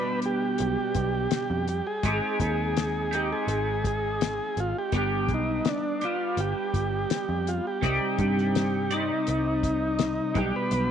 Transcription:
Already playing: B2 G3 B3 D4 G4 B4
0.22 G4, closed hi-hat
0.58 B1, closed hi-hat
0.95 B1, kick, closed hi-hat
1.31 snare, closed hi-hat
1.50 F2
1.68 G4, closed hi-hat
1.87 G#4
2.03 G#1 G#3 C4 D#4 G4, kick, closed hi-hat
2.40 D#2 G#4, kick, closed hi-hat
2.77 snare, closed hi-hat
3.11 G#3 C4 D#4 G4, closed hi-hat
3.32 G#4
3.47 G#1, closed hi-hat
3.84 G#4, kick, closed hi-hat
4.21 snare, closed hi-hat
4.57 G#1 F4, closed hi-hat
4.78 G4
4.92 G1 G3 B3 D4 G4, kick, closed hi-hat
4.97 G4
5.29 B1, kick, closed hi-hat
5.34 D#4
5.65 D4, snare, closed hi-hat
6.01 G3 B3 D4 F4 G4, closed hi-hat
6.37 G1 G4, closed hi-hat
6.74 G1, kick, closed hi-hat
7.10 snare, closed hi-hat
7.29 F2
7.47 F4, closed hi-hat
7.67 G4
7.82 C2 C3 G3 C4 D#4 G4 D5, kick, closed hi-hat
8.18 G2 G4, kick, closed hi-hat
8.38 snare
8.55 snare, closed hi-hat
8.91 C3 G3 C4 D#4 G4 D5, closed hi-hat
9.27 C2, closed hi-hat
9.63 kick, closed hi-hat
9.99 snare, closed hi-hat
10.35 B1 B2 G3 B3 D4 G4, kick, closed hi-hat
10.56 B4
10.71 B1, closed hi-hat

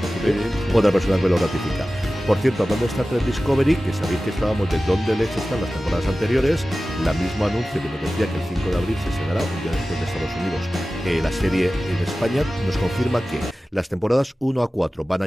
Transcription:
Already playing: F2 C#4 F4 A#4 C#5
0.01 A#2 F3 A#3 C#4 F4 A#4, snare, open hi-hat, tambourine
0.19 G1
0.35 C#4 F4 A#4, muted distorted electric guitar stroke, tambourine
0.51 F3 A#3 C#4, kick
0.69 A#2 F3 C#4 F4 A#4, kick, open hi-hat, tambourine
0.85 F3 A#3 C#4, tambourine
1.01 G1 A#2 F3 A#3 C#4 F4 A#4, kick, tambourine
1.21 C#5
1.34 A#2 F3 A#3 C#4 F4 A#4 D#5, snare, open hi-hat, tambourine
1.52 A#2 F3 A#3 C#4, tambourine
1.68 A#2 F3 A#3 F4 A#4 D#5, kick, tambourine
1.73 C#4
1.86 A#1 F3 A#3 C#4, tambourine
2.02 G#1 G#2 D#3 G#3 C4 D#4 G#4 C5, kick, open hi-hat, tambourine
2.18 G#3 C4 D#4, tambourine
2.36 G#2 D#3 G#3 C4 D#4 G#4, tambourine
2.54 snare, tambourine
2.69 C2 G#2 D#3 G#3 C4 D#4 G#4, snare, open hi-hat, tambourine
2.88 tambourine
3.03 G#2 D#3 G#3 C4 D#4 G#4, muted distorted electric guitar stroke, tambourine
3.19 G#1 G#3 C4 D#4, kick, snare, tambourine
3.35 G#3 C4 D#4 G#4, kick, open hi-hat, tambourine
3.53 G#1 G#3 C4 D#4, tambourine
3.69 D#3 G#3 C4 D#4 G#4, kick, tambourine
3.89 tambourine
4.03 D#2 G#2 D#3 G#3 C4 D#4 G#4, snare, open hi-hat, tambourine
4.19 G#3 C4 D#4, tambourine
4.36 C2 D#3 G#3 C4 D#4 G#4, kick, tambourine
4.53 G#3 C4 D#4, tambourine
4.70 D#2 D#3 G3 A#3 D#4 G4 A#4 G5, kick, crash
4.88 G3 A#3 D#4
5.02 D#3 G3 A#3 G4, tambourine
5.07 D#4
5.21 A#1 D#5, snare
5.37 D#3 G3 A#3 D#4 G4, snare, open hi-hat, tambourine
5.55 C2
5.70 D#3 A#3 D#4 G4 A#4, muted distorted electric guitar stroke, tambourine
5.87 G3 A#3 D#4, kick, snare
6.04 D#3 A#3 D#4 G4 A#4, kick, open hi-hat, tambourine
6.20 G3 A#3 D#4, tambourine
6.37 C2 D#3 G3 A#3 D#4 G4, kick, tambourine
6.56 C#5
6.70 D#3 G3 A#3 D#4 G4 D#5, snare, open hi-hat, tambourine
6.87 C2 G3 A#3 D#4
7.04 C#2 C#3 F3 G#3 C#4 F4 G#4 C#5 F5, kick, tambourine, crash
7.20 F3 G#3 C#4, tambourine
7.37 C#3 F3 G#3 C#4 F4
7.54 F3 G#3 C#4
7.71 C#3 F3 G#3 F4, tambourine
7.75 C#4
8.04 F2 C#3 F3 G#3 C#4 F4, snare, open hi-hat, tambourine
8.38 G#3 C#4 F4, muted distorted electric guitar stroke, tambourine
8.55 C#2 F3 G#3 C#4, kick, snare, tambourine
8.71 F3 G#3 C#4 F4, kick, open hi-hat, tambourine
8.88 C#2 F3 G#3 C#4, tambourine
9.04 C#3 F3 G#3 C#4 F4, kick, tambourine
9.39 F2 C#3 F3 G#3 C#4 F4, snare, open hi-hat, tambourine
9.56 F3 G#3 C#4
9.72 A#1 A#2 F3 A#3 C#4 F4 A#4 C#5, kick, tambourine, crash
9.76 C#4
9.89 F3 A#3 C#4, tambourine
10.05 A#1 A#2 F3 A#3 C#4 F4 F5
10.22 F3 A#3 C#4
10.39 A#2 F3 A#3 C#4 F4, tambourine
10.56 F2 C#5
10.72 A#2 F3 A#3 C#4 F4, snare, open hi-hat, tambourine
10.90 G1, tambourine
11.06 A#3 C#4 F4 A#4, muted distorted electric guitar stroke, tambourine
11.23 F3 A#3 C#4, kick, tambourine
11.39 A#2 F3 A#3 C#4 F4 A#4, kick, open hi-hat, tambourine
11.57 F3 A#3 C#4, tambourine
11.73 G1 A#2 F3 A#3 F4, kick, tambourine
11.77 C#4
11.90 C#5
12.06 A#2 F3 A#3 F4 G#4, snare, open hi-hat, tambourine
12.11 C#4
12.23 A#2 F3 A#3 C#4, tambourine
12.39 A#2 F3 F4 A#4, kick, tambourine
12.43 A#3 C#4
12.57 A#1 A#3 C#4, tambourine
12.62 F3
12.73 A#1 A#2 F3 C#4 F4 A#4 C#5, kick, open hi-hat, tambourine
12.78 A#3 C#4
12.90 A#3 C#4, tambourine
12.95 F3
13.06 A#2 F3 A#3 F4, tambourine
13.11 C#4
13.24 snare, tambourine
13.41 C#2 A#2 F3 A#3 C#4 F4, snare, open hi-hat, tambourine

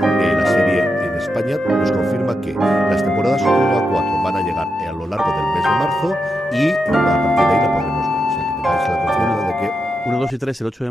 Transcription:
Already playing: G#2
0.00 G3 C4 D#4 G4 C5 D#5 G5
0.44 F4 A#4 D5 F5
0.86 D5
1.28 C5
1.65 G#2 G3 C4
1.69 D#4 G#4 C5 D#5
2.55 G#2 G3 C4
2.60 D#4 G#4 D5 D#5 F5 G#5
3.05 F5
3.40 G2 G3 A#3
3.45 D4 F4 C5 F5 G5 A5 C6
3.89 A5
5.18 D5 G5 A#5 D6
5.64 G5 C6 D#6 G6
6.09 D5
6.53 D#5
6.88 D2 A3 C4
6.93 D4 F4 F5 A5 D6 F6
7.37 D5 G5 A5 D6
7.80 A5
8.64 C5 F5 G5 G#5 C6
9.07 D5 G5 A5 D6
9.50 F5

